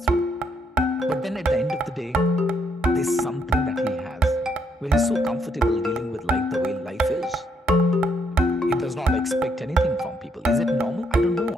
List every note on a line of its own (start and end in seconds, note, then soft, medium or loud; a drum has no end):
0.00 0.32 C5 medium
0.08 0.55 F4 medium
0.08 calabash thump medium
0.08 calabash click medium
0.19 calabash click soft
0.42 calabash click soft
0.77 1.24 C4 medium
0.77 calabash thump medium
0.77 calabash click medium
1.00 1.45 C5 medium
1.00 calabash click soft
1.12 calabash click medium
1.23 calabash click soft
1.36 calabash click soft
1.46 1.93 C5 medium
1.46 calabash thump medium
1.46 calabash click medium
1.70 2.39 G5 medium
1.81 calabash click medium
2.15 2.62 F3 medium
2.15 2.85 A4 medium
2.15 calabash thump medium
2.15 calabash click medium
2.26 calabash click soft
2.38 3.08 G4 medium
2.49 calabash click medium
2.84 3.31 C4 medium
2.84 3.06 F4 medium
2.84 calabash thump medium
2.84 calabash click medium
2.96 calabash click soft
3.07 3.77 F4 medium
3.19 calabash click medium
3.42 calabash click soft
3.52 4.00 C4 medium
3.52 calabash thump medium
3.52 calabash click medium
3.76 4.22 C5 medium
3.76 calabash click soft
3.87 calabash click medium
3.99 calabash click soft
4.11 calabash click soft
4.22 4.69 C5 medium
4.22 calabash thump medium
4.22 calabash click medium
4.46 5.15 G5 medium
4.56 calabash click medium
4.92 5.39 A#3 medium
4.92 5.62 D5 medium
4.92 calabash thump medium
4.92 calabash click medium
5.03 calabash click soft
5.15 5.84 C5 medium
5.27 calabash click medium
5.61 6.07 F4 medium
5.61 5.84 A#4 medium
5.61 calabash thump medium
5.61 calabash click medium
5.85 6.54 A#4 medium
5.96 calabash click medium
6.19 calabash click soft
6.29 6.77 C4 medium
6.29 calabash thump medium
6.29 calabash click medium
6.52 6.98 C5 medium
6.52 calabash click soft
6.65 calabash click medium
6.76 calabash click soft
6.88 calabash click soft
7.00 7.46 C5 medium
7.00 calabash thump medium
7.00 calabash click medium
7.23 7.92 G5 medium
7.34 calabash click medium
7.68 8.15 F3 medium
7.68 8.38 A4 medium
7.68 calabash thump medium
7.68 calabash click medium
7.80 calabash click soft
7.93 8.61 G4 medium
8.03 calabash click medium
8.37 8.84 C4 medium
8.37 8.61 F4 medium
8.37 calabash thump medium
8.37 calabash click medium
8.50 calabash click soft
8.62 9.30 F4 medium
8.72 calabash click medium
9.07 9.54 C4 medium
9.07 calabash thump medium
9.07 calabash click medium
9.19 calabash click soft
9.31 9.75 C5 medium
9.42 calabash click medium
9.76 10.22 C5 medium
9.76 calabash thump medium
9.76 calabash click medium
9.99 10.68 G5 medium
9.99 calabash click soft
10.45 10.92 A#3 medium
10.45 11.15 D5 medium
10.45 calabash thump medium
10.45 calabash click medium
10.68 11.37 C5 medium
10.81 calabash click medium
11.03 calabash click soft
11.14 11.54 F4 medium
11.14 11.36 A#4 medium
11.14 calabash thump medium
11.14 calabash click medium
11.37 11.54 A#4 medium
11.37 calabash click soft
11.48 calabash click medium